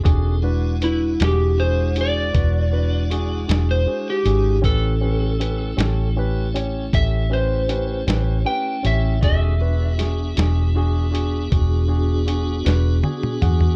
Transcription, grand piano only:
X:1
M:12/8
L:1/8
Q:3/8=52
K:Edor
V:1 name="Grand piano"
[DF^G] [DFB] [DFB] [DFG] [DFG] [DFG] [DFB] [DFB] [DFG] [DFG] [DFG] [DFG] | [CGB] [CGB] [CGB] [CGA] [CGB] [CGc] [CGA] [CGB] [CGB] [CGB] [CGB] [CGc] | [DF^G] [DFB] [DFG] [DFG] [DFG] [DFG] [DFG] [DFG] [DFG] [DFB] [DFG^g] [DFGf] |]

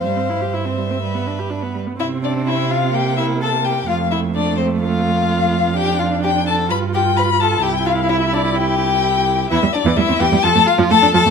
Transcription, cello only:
X:1
M:4/4
L:1/16
Q:1/4=128
K:C
V:1 name="Cello" clef=bass
G,,12- G,,2 z2 | C,16 | F,,16- | F,,8 G,,8 |
C,,16 | E,, E,, z E,, E,, E,, E,, E,, F,, F,, z F,, F,, F,, F,, F,, |]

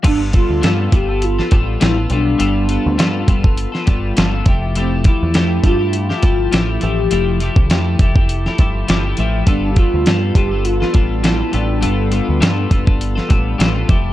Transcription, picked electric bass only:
X:1
M:4/4
L:1/16
Q:"Swing 16ths" 1/4=102
K:Gmix
V:1 name="Picked electric bass" clef=bass
G,,,3 D,, G,,2 G,,,4 A,,,2 A,,,2 B,,,2 | G,,,3 D,, G,,2 G,,,3 z G,,,2 G,,,2 F,,,2- | F,,,3 E,, F,,2 G,,4 G,,,2 A,,,2 A,,,2 | F,,,3 C,, F,,2 F,,,4 G,,,2 G,,,2 A,,,2 |
G,,,3 D,, G,,2 G,,,4 A,,,4 A,,,2 | G,,,3 D,, G,,2 G,,,4 A,,,2 A,,,2 F,,,2 |]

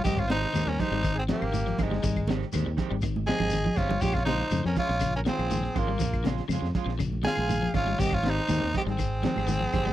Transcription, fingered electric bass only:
X:1
M:4/4
L:1/16
Q:1/4=121
K:Ab
V:1 name="Fingered electric bass" clef=bass
A,,,4 E,, E,, z A,,,4 A,,,3 G,,,2 | A,,,4 E,, E,, z A,,,4 A,,,3 G,,,2 | B,,,4 F,, F,, z B,,,4 B,,,3 A,,,2 | B,,,4 F,, F,, z B,,,4 B,,,3 A,,,2 |
A,,,4 E,, E,, z A,,,4 A,,,3 G,,,2 |]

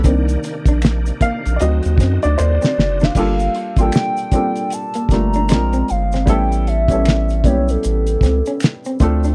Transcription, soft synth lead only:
X:1
M:4/4
L:1/16
Q:"Swing 16ths" 1/4=77
K:Gm
V:1 name="Soft synth lead"
z12 d3 f- | f3 g4- g a2 b4 f2 | g2 =e4 ^c A6- A z2 |]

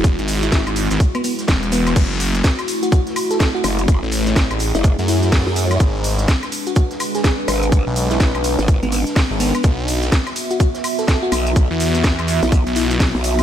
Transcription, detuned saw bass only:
X:1
M:4/4
L:1/16
Q:"Swing 16ths" 1/4=125
K:F#m
V:1 name="Detuned saw bass" clef=bass
E,,, G,,,4 G,,,2 G,,, z4 E,,,4 | F,,,4 z12 | z A,,,4 A,,,2 z2 F,,4 z3 | G,,,4 z12 |
z B,,,4 B,,,2 z6 G,,,2 z | B,,,4 z12 | z E,,4 E,,2 z2 B,,,4 z3 |]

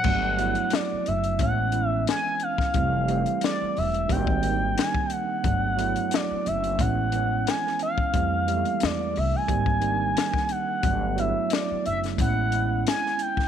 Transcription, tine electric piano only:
X:1
M:4/4
L:1/8
Q:"Swing 16ths" 1/4=89
K:Ador
V:1 name="Tine electric piano"
[F,A,B,D] [F,A,B,E]3 [E,^G,B,^C] [E,G,B,E]2 z | [E,G,A,C] [E,G,A,C]3 [_E,G,_B,C] [E,G,B,D_E]2 z | [F,A,B,D] [F,A,B,E]3 [E,^G,B,^C] [E,G,B,C]2 z | [E,G,A,C] [E,G,_A,=A,B,]3 [_E,G,_B,C] [E,G,B,CD]2 z |
[F,A,B,D] [F,A,B,E]3 [^G,B,^CE] [G,B,CE]2 z |]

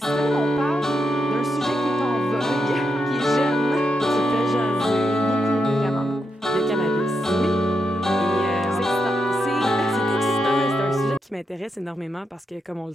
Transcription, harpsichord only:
X:1
M:6/8
L:1/8
Q:3/8=75
K:D
V:1 name="Harpsichord"
[A,DF]3 [A,Fd]3 | [B,DF]3 [B,Fd]3 | [A,DF]3 [A,DF]3 | [A,CE]6 |
[A,DF]3 [A,DF]3 | [B,DG]3 [B,DG]3 | [A,CG]6 |]
V:2 name="Harpsichord" clef=bass
D,3 z3 | B,,3 B,,3 | D,3 B,,3 | A,,3 C,2 z |
D,3 F,,3 | G,,3 B,,3 | A,,3 C,3 |]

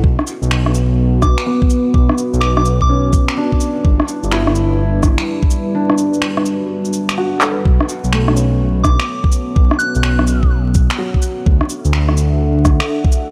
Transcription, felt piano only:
X:1
M:4/4
L:1/16
Q:"Swing 16ths" 1/4=126
K:Bm
V:1 name="Felt piano"
z12 B,4- | B,3 z4 z C4 D4- | D2 z2 E6- E z4 z | D6- D z4 z F A B2- |
B4 A, C6- C z4 | z12 F,4- | F,2 z12 z2 |]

